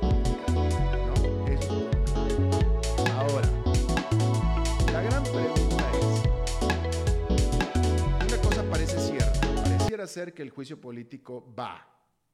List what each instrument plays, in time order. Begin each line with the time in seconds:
Already playing: string section E4 B4 F#5, ambient pad D5 F#5 B5
0.02 fm bass B1, fm electric piano A3 B3 D4 F#4
0.11 kick
0.25 fm bass E1, fm electric piano A3 B3 D4 F#4, closed hi-hat
0.48 fm bass E2, synth pluck F#4, closed hi-hat
0.56 fm electric piano A3 B3 D4 F#4
0.71 closed hi-hat
0.79 fm bass F#1, string section F#4, ambient pad E5 G#5 C#6
0.93 synth pluck F#4
1.16 fm bass F#2, fm electric piano A3 C#4 E4 G#4, kick, closed hi-hat
1.24 synth pluck B4
1.47 kick
1.55 string section C#5
1.61 synth pluck C#5, closed hi-hat
1.70 fm electric piano A3 C#4 E4 G#4
1.92 fm bass F#1, synth pluck A4, kick
2.07 fm bass F#1, closed hi-hat
2.15 fm electric piano A3 C#4 E4 G#4
2.30 synth pluck G#4, closed hi-hat
2.38 fm bass F#2
2.52 fm electric piano A3 C#4 E4 G#4, closed hi-hat
2.61 fm bass A1, string section A4, synth pluck A4, ambient pad E5 F#5 B5 C#6, kick
2.83 string section E5, open hi-hat
2.90 string section B5
2.98 fm bass A2, fm electric piano B3 C#4 E4 F#4, closed hi-hat
3.06 cross-stick
3.21 synth pluck A4
3.29 open hi-hat
3.43 synth pluck F#4, string section C#6, kick, closed hi-hat
3.66 fm bass E2, fm electric piano B3 C#4 E4 F#4
3.74 kick, open hi-hat
3.89 fm bass A1, fm electric piano B3 C#4 E4 F#4, closed hi-hat
3.97 cross-stick
4.11 fm bass A2, synth pluck E4, closed hi-hat
4.20 fm electric piano B3 C#4 E4 F#4, open hi-hat
4.34 closed hi-hat
4.43 fm bass A1
4.57 synth pluck E4
4.65 open hi-hat
4.80 fm bass A2, fm electric piano B3 C#4 E4 F#4, kick, closed hi-hat
4.88 synth pluck A4, cross-stick
5.11 kick, open hi-hat
5.25 synth pluck B4, closed hi-hat
5.34 fm electric piano B3 C#4 E4 F#4
5.56 fm bass A1, fm electric piano B3 C#4 E4 F#4, synth pluck A4, kick, open hi-hat
5.71 fm bass A1, fm electric piano B3 C#4 E4 F#4, closed hi-hat
5.79 cross-stick
5.93 fm electric piano B3 C#4 E4 B4, synth pluck B4, closed hi-hat
6.02 fm bass A2, fm electric piano B3 C#4 E4 A4, open hi-hat
6.16 closed hi-hat
6.24 fm bass E1, string section E4, synth pluck B4, ambient pad D5 B5, kick
6.34 string section B4
6.47 open hi-hat
6.61 fm bass E2, fm electric piano A3 B3 D4 F#4, closed hi-hat
6.70 cross-stick
6.84 synth pluck B4
6.92 open hi-hat
7.07 synth pluck G#4, string section F#5, kick, closed hi-hat
7.30 fm bass B1, fm electric piano A3 B3 D4 F#4
7.38 kick, open hi-hat
7.52 fm bass E1, fm electric piano A3 B3 D4 F#4, closed hi-hat
7.61 cross-stick
7.75 fm bass E2, synth pluck F#4, closed hi-hat
7.83 fm electric piano A3 B3 D4 F#4, open hi-hat
7.98 closed hi-hat
8.06 fm bass F#1, string section F#4, ambient pad E5 G#5 C#6
8.21 synth pluck F#4, cross-stick
8.29 open hi-hat
8.43 fm bass F#2, fm electric piano A3 C#4 E4 G#4, kick, closed hi-hat
8.52 synth pluck B4, cross-stick
8.74 kick, open hi-hat
8.89 synth pluck C#5, string section C#5, closed hi-hat
8.97 fm electric piano A3 C#4 E4 G#4
9.20 fm bass F#1, synth pluck E5, kick, open hi-hat
9.34 fm bass F#1, closed hi-hat
9.43 fm electric piano A3 C#4 E4 G#4, cross-stick
9.57 synth pluck F#5, closed hi-hat
9.65 fm bass F#2, open hi-hat
9.80 fm electric piano A3 C#4 E4 G#4, closed hi-hat